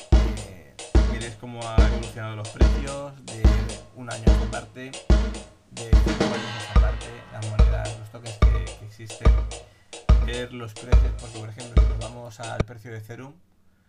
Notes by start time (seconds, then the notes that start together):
0.12 kick, snare
0.37 closed hi-hat
0.79 closed hi-hat
0.95 kick, snare
1.21 closed hi-hat
1.61 closed hi-hat
1.78 kick, snare
2.03 closed hi-hat
2.44 closed hi-hat
2.61 kick, snare
2.87 closed hi-hat
3.27 closed hi-hat
3.45 kick, snare
3.69 closed hi-hat
4.11 closed hi-hat
4.27 kick, snare
4.53 closed hi-hat
4.93 closed hi-hat
5.10 kick, snare
5.34 closed hi-hat
5.76 closed hi-hat
5.93 kick, snare
6.06 snare
6.20 snare
6.34 crash
6.60 closed hi-hat
6.76 kick, cross-stick
7.01 closed hi-hat
7.42 closed hi-hat
7.59 kick, cross-stick
7.85 closed hi-hat
8.26 closed hi-hat
8.42 kick, cross-stick
8.67 closed hi-hat
9.09 closed hi-hat
9.25 kick, cross-stick
9.51 closed hi-hat
9.93 closed hi-hat
10.09 kick, cross-stick
10.33 closed hi-hat
10.76 closed hi-hat
10.92 kick, cross-stick
11.18 open hi-hat
11.34 hi-hat pedal
11.60 closed hi-hat
11.77 kick, cross-stick
12.01 closed hi-hat
12.43 closed hi-hat